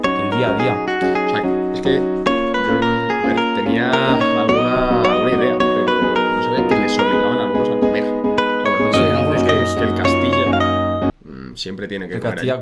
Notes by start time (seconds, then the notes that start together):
0.04 F#3 C#4 D#4 F#4 C#5
0.32 A#4
0.46 F#3 C#4 D#4 F#4
0.60 G#4
0.88 F#4
1.01 F#3 C#4 D#4 G#4
1.15 G#4
1.43 F#3 C#4 D#4 F#4
1.85 F#3 C#4 D#4 F#4
2.26 A#3 C#4 F4 C#5
2.54 B4
2.68 A#3 C#4 F4
2.82 A#4
3.10 G#4
3.24 A#3 C#4 F4
3.38 A#4
3.65 A#3 C#4 F4
3.93 A#4
4.07 A#3 C#4 D#4
4.21 C#5
4.49 F#3 B3 D#4 F#4 D#5
4.90 F#3 B3 D#4 F#4
5.05 D#5
5.32 F#3 B3 D#4 F#4
5.45 C#5
5.60 F#3 B3 D#4 F#4 C#5
5.88 B4
6.01 F#3 B3 D#4 G#4
6.16 A#4
6.57 F#3 B3 D#4 F4
6.71 G#3 B3 D#4 G#4
6.99 B4
7.12 G#3 B3 D#4 G#4
7.54 G#3 B3 D#4 G#4
7.82 G#3 B3 D#4 G#4
8.24 G#3 B3 D#4 G#4
8.38 B4
8.66 C#5
8.79 G#3 B3 D#4 G#4
8.94 F#2 A#3 C#4 D#4 F#4 D#5
9.35 F#2 A#3 C#4 D#4 F#4
9.49 D#5
9.76 F#2 A#3 C#4 D#4 F#4
10.04 F#2 A#3 C#4 D#4 F4 C#5
10.33 C#5
10.46 F#2 A#3 C#4 D#4 F#4
10.53 F5
10.60 D#5
11.01 F#2 A#3 C#4 D#4 F#4